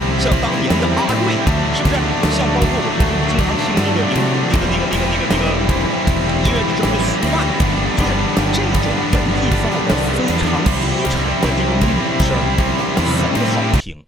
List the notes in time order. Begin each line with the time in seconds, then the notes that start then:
Already playing: C2 C3 G3 C4 E4 C5 B5
0.11 G3 C4 E4
0.30 C3 G3 C4 E4, kick, ride
0.50 G3 C4 E4, snare
0.69 E2 C3 G3 C4 E4, snare, ride
0.89 G3 C4 E4
1.08 A2 C3 G3 C4 E4, ride
1.27 G3 C4 E4
1.45 D2 D3 F#3 A3 F#4 D5 A5, kick, ride
1.49 D4
1.84 D2 D3 F#3 A3 D4, kick, ride
2.04 F#3 A3 D4
2.23 D2 D3 F#3 A3 D4, snare, ride
2.61 D3 F#3 A3 D4, kick, ride
2.80 F#3 A3 D4
3.00 D2, kick, ride
3.18 F#3 A3 D4
3.37 D3 F#3 A3 D4, kick, ride
3.57 F#3 A3 D4, snare
3.76 G2 D3 F#3 A3 D4, snare, ride
3.95 F#3 A3 D4
4.14 C3 D3 F#3 A3 D4, ride
4.34 F#3 A3 D4
4.53 E1 E3 G3 C4 E4 B5, kick, ride
4.57 C5
4.91 E1 E3 G3 C4 E4, ride
5.10 G3 C4 E4
5.30 E1 E3 G3 C4 E4, snare, ride
5.67 E3 G3 C4 E4, kick, ride
5.86 G3 C4 E4
6.07 E1, kick, ride
6.25 G3 C4 E4
6.44 E3 G3 C4, kick, ride
6.48 E4
6.63 G3 C4 E4
6.81 E3 G3 C4 E4, snare, ride
6.85 A1
7.00 G3 C4 E4
7.20 D2 E3 G3 C4 E4, ride
7.40 G3 C4 E4
7.59 G1 G2 D3 G3 B3 D4 G4 D5, kick, ride
7.98 G1 D3 G3 B3 D4, kick, ride
8.17 G3 B3 D4
8.35 G1 G2 D3 G3 B3 D4, snare, ride
8.74 D3 G3 B3 D4, kick, ride
8.93 G3 B3 D4
9.13 G1, kick, ride
9.31 G3 B3 D4
9.51 D3 G3 B3 D4, kick, ride
9.70 G3 B3 D4, snare
9.88 C2 G2 D3 G3 B3 D4, snare, ride
10.07 G3 B3 D4
10.25 E2 D3 G3 B3 D4, ride
10.45 G3 B3 D4
10.64 C2 C3 G3 C4 E4 C5 B5, kick, crash
11.03 C2 C3 G3 C4, ride
11.07 E4
11.22 G3 C4 E4
11.41 C2 C3 G3 C4 E4, snare, ride
11.79 C3 G3 C4 E4, kick, ride
11.99 C4 E4
12.03 G3
12.20 C2, kick, ride
12.38 G3 C4 E4
12.57 C3 G3 C4 E4, kick, ride
12.77 G3 C4 E4, snare
12.95 E2 C3 G3 C4 E4, snare, ride
13.15 G3 C4 E4
13.34 A2 C3 G3 C4 E4, ride
13.53 G3 C4 E4
13.71 D2 D3 F#3 A3 D4 F#4 D5 A5, kick, ride